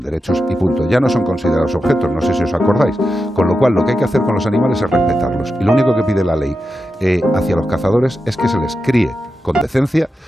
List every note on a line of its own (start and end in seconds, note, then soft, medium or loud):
0.28 0.55 A#3 soft
0.28 0.55 C4 soft
0.28 0.55 F4 soft
0.67 0.93 A#3 soft
0.67 0.93 C4 soft
0.67 0.94 F4 soft
1.05 1.32 A#3 soft
1.05 1.32 C4 soft
1.05 1.32 F4 soft
1.44 1.70 A#3 soft
1.44 1.71 C4 soft
1.44 1.71 F4 medium
1.83 2.09 A#3 soft
1.83 2.10 C4 soft
1.83 2.10 F4 medium
2.21 2.48 A#3 soft
2.21 2.48 C4 soft
2.21 2.48 F4 soft
2.60 2.86 G#3 medium
2.60 2.86 A#3 soft
2.60 2.87 D#4 medium
2.99 3.25 G#3 soft
2.99 3.25 A#3 soft
2.99 3.25 D#4 soft
3.38 3.64 G#3 soft
3.38 3.64 A#3 soft
3.38 3.64 D#4 medium
3.76 4.02 G#3 medium
3.76 4.02 A#3 medium
3.76 4.03 D#4 medium
4.14 4.41 G#3 soft
4.14 4.41 A#3 soft
4.14 4.41 D#4 soft
4.53 4.79 G#3 soft
4.53 4.79 A#3 soft
4.53 4.80 D#4 medium
4.92 7.20 A#2 soft
4.92 7.20 F3 soft
4.92 7.20 C4 soft
4.92 5.66 F4 medium
4.92 5.65 F5 medium
5.69 7.20 D#4 medium
5.69 7.19 D#5 medium
7.22 9.51 D#3 soft
7.22 9.51 G#3 soft
7.22 8.39 A#3 soft
7.22 7.97 C4 soft
7.22 7.96 C5 medium
8.38 9.23 A#3 soft
8.38 9.22 A#4 medium
9.55 9.61 F#3 soft
9.55 9.61 G#3 soft
9.55 9.61 C#4 soft
9.55 9.61 F4 medium
9.55 9.61 F5 medium